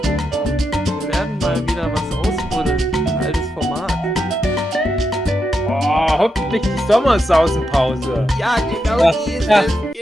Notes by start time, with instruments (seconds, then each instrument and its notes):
0.04 upright bass D2, nylon-string guitar F#3 C4 D4 A4, clean electric guitar D4, kick, closed hi-hat, shekere
0.19 cross-stick, low agogo
0.32 nylon-string guitar C4 D4 A4, clean electric guitar D5, closed hi-hat, shekere
0.45 upright bass C2, clean electric guitar D4, closed hi-hat, high conga, shekere
0.59 clean electric guitar D4, kick, closed hi-hat, shekere
0.73 upright bass F#2, clean electric guitar D4, cross-stick, low agogo
0.86 nylon-string guitar D4 A4, clean electric guitar C5, closed hi-hat, high conga, low conga, shekere
0.90 nylon-string guitar C4
1.00 clean electric guitar D4, closed hi-hat, shekere
1.13 upright bass D3, clean electric guitar D4, kick, cross-stick, closed hi-hat, low agogo, shekere
1.41 upright bass C2, nylon-string guitar C4 D4 A4, clean electric guitar D5, closed hi-hat, high conga, shekere
1.55 closed hi-hat, high conga, shekere
1.68 kick, cross-stick, closed hi-hat, low agogo, shekere
1.83 upright bass A1, clean electric guitar D4
1.96 nylon-string guitar C4 D4 A4, cross-stick, closed hi-hat, low conga, low agogo, shekere
2.11 upright bass B1, clean electric guitar C5, closed hi-hat
2.24 upright bass E2, nylon-string guitar G3 B3 E4 F#4, clean electric guitar F#4, kick, closed hi-hat, shekere
2.38 cross-stick, low agogo
2.51 nylon-string guitar B3 E4 F#4, clean electric guitar F#5, closed hi-hat, low conga, shekere
2.65 upright bass B1, clean electric guitar F#4, closed hi-hat, high conga, shekere
2.78 clean electric guitar F#4, kick, closed hi-hat, shekere
2.93 upright bass D2, clean electric guitar F#4, cross-stick, low agogo
3.06 nylon-string guitar B3 E4 F#4, clean electric guitar E5, closed hi-hat, high conga, low conga, shekere
3.20 clean electric guitar F#4, closed hi-hat, high conga, shekere
3.34 upright bass E2, clean electric guitar F#4, kick, cross-stick, closed hi-hat, low agogo, shekere
3.61 nylon-string guitar B3 E4 F#4, clean electric guitar F#5, closed hi-hat, high conga, shekere
3.76 closed hi-hat, high conga, shekere
3.88 upright bass E3, kick, cross-stick, closed hi-hat, low agogo, shekere
4.04 clean electric guitar F#4
4.15 upright bass F#2, nylon-string guitar B3 E4 F#4, clean electric guitar G4, cross-stick, closed hi-hat, low conga, low agogo, shekere
4.31 clean electric guitar E5, closed hi-hat, shekere
4.43 upright bass G2, nylon-string guitar F#3 B3 D4, clean electric guitar F#4 D5, kick, crash, shekere
4.57 cross-stick, low agogo
4.71 nylon-string guitar B3 D4, clean electric guitar E5 F#5, closed hi-hat, shekere
4.85 upright bass G2, clean electric guitar F#4, high conga
4.98 clean electric guitar F#4, kick, shekere
5.12 clean electric guitar F#4, cross-stick, low agogo
5.25 upright bass G2, nylon-string guitar B3 D4, clean electric guitar B4 D5, closed hi-hat, low conga, shekere
5.42 clean electric guitar F#4
5.53 upright bass G2, clean electric guitar F#4, kick, cross-stick, low agogo, shekere
5.68 high conga
5.81 nylon-string guitar B3 D4, clean electric guitar F#5, closed hi-hat, shekere
5.96 upright bass G3
6.08 kick, cross-stick, low agogo, shekere
6.35 upright bass C#2, nylon-string guitar B3 D4, clean electric guitar G4 B4, kick, cross-stick, closed hi-hat, low conga, low agogo, shekere
6.51 clean electric guitar B4, high conga
6.63 upright bass C2, nylon-string guitar G3 B3 E4 G4, clean electric guitar C4 C5, kick, shekere
6.77 cross-stick, low agogo
6.92 nylon-string guitar B3 E4 G4, clean electric guitar C5, closed hi-hat, shekere
7.05 upright bass C2, clean electric guitar C4, high conga
7.18 clean electric guitar C4, kick, shekere
7.33 clean electric guitar C4, cross-stick, low agogo
7.47 upright bass C2, nylon-string guitar B3 E4 G4, clean electric guitar B4, closed hi-hat, low conga, shekere
7.62 clean electric guitar C4
7.74 upright bass C2, clean electric guitar C4, kick, cross-stick, low agogo, shekere
7.89 high conga
8.02 nylon-string guitar B3 E4 G4, clean electric guitar C5, closed hi-hat, shekere
8.15 upright bass C3
8.29 kick, cross-stick, low agogo, shekere
8.45 clean electric guitar C4
8.57 upright bass A1, nylon-string guitar B3 E4 G4, clean electric guitar E4, kick, cross-stick, closed hi-hat, low conga, low agogo, shekere
8.72 clean electric guitar B4, high conga
8.84 upright bass D2, nylon-string guitar F#3 C4 D4 A4, clean electric guitar D4, kick, shekere
8.99 cross-stick, low agogo
9.12 nylon-string guitar C4 D4 A4, clean electric guitar D5, closed hi-hat, shekere
9.26 upright bass D2, clean electric guitar D4, high conga
9.40 clean electric guitar D4, kick, shekere
9.55 clean electric guitar D4, cross-stick, low agogo
9.67 upright bass D2, nylon-string guitar C4 A4, clean electric guitar C5, muted nylon-string guitar stroke, closed hi-hat, low conga, shekere
9.83 clean electric guitar D4